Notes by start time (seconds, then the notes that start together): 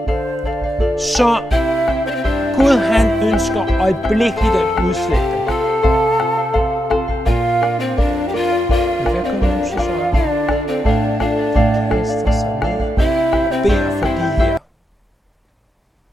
0.07 D3 A4 C5 D5 F5, bombo low
0.43 A4 D5 F5, bombo low
0.61 F5, bombo low
0.65 D5
0.79 D4 F4 A4 D5 F5, bombo low
1.15 A4 D5 F5, bombo rim, bombo low
1.34 D5 F5
1.51 C3 E4 G4 C5 E5 G5, bombo low
1.88 C4 E4 G4 C5 E5 G5, bombo rim, bombo low
2.06 C4 E4 C5 D5 G5
2.11 D4
2.15 C4 C5
2.24 G2 D4 E4 G4 C5 D5 E5 G5, bombo low
2.58 C4 E4 G4 C5 E5 G5, bombo rim, bombo low
2.77 E4 C5 G5
2.94 G2 E4 G4 C5 E5 G5, bombo low
3.30 C4 E4 G4 C5 E5 G5, bombo rim, bombo low
3.49 E4 C5 G5
3.67 G2 E4 G4 C5 E5 G5, bombo low
4.03 C4 E4 G4 C5 E5 G5, bombo rim, bombo low
4.20 E4 C5 G5
4.36 A4 C5 F5 A5
4.41 F2 A4, bombo low
4.75 C4 F4 A4 C5 F5, bombo rim, bombo low
4.92 F4 C5 F5
5.10 C3 G4 A4 C5 F5 G5, bombo low
5.46 C4 F4 A4 C5 F5 A5, bombo rim, bombo low
5.64 C5 F5
5.82 C3 A4 C5 F5, bombo low
6.18 C4 F4 A4 C5 F5, bombo rim
6.37 C5 F5
6.53 C3 A4 C5 F5, bombo low
6.90 C4 F4 A4 C5 F5, bombo rim, bombo low
7.08 C5 F5, bombo low
7.25 A#2 F4 A#4 D5 F5, bombo low
7.61 D4 F4 A#4 D5 F5, bombo rim
7.79 C4 C5 D5 F5
7.97 F2 D4 A#4 D5 F5, bombo low
8.27 G4 G5
8.33 D4 F4 A#4 D5 F5
8.51 D5 F5
8.69 F2 F4 A#4 D5 F5, bombo low
9.04 D4 F4 A#4 D5 F5, bombo rim, bombo low
9.24 C4 C5 D5 F5
9.41 F2 D4 A#4 D5 F5, bombo low
9.71 G4 G5
9.75 D4 F4 A#4 D5 F5, bombo rim, bombo low
9.97 D5 F5
10.12 D3 D4 A4 D5 F5, bombo low
10.48 D4 F4 A4 D5 F5, bombo rim, bombo low
10.68 C4 C5 D5 F5
10.84 A2 D4 A4 D5 F5, bombo low
11.20 D4 F4 A4 D5 F5, bombo rim, bombo low
11.38 D5 F5
11.54 A2 A4 D5 F5, bombo low
11.89 D4 F4 A4 D5 F5, bombo rim, bombo low
12.09 D5 F5
12.25 A2 A4 D5 F5, bombo low
12.60 D4 F4 A4 D5 F5, bombo rim, bombo low
12.79 D5 F5, bombo low
12.97 C3 E4 G4 C5 E5 G5, bombo low
13.31 C4 E4 G4 C5 E5 G5, bombo rim, bombo low
13.51 C4 E4 C5 G5
13.68 G2 D4 E4 G4 C5 D5 E5 G5, bombo low
14.02 C4 E4 G4 C5 E5 G5, bombo rim, bombo low
14.21 E4 C5 G5
14.37 G2 E4 G4 C5 E5 G5, bombo low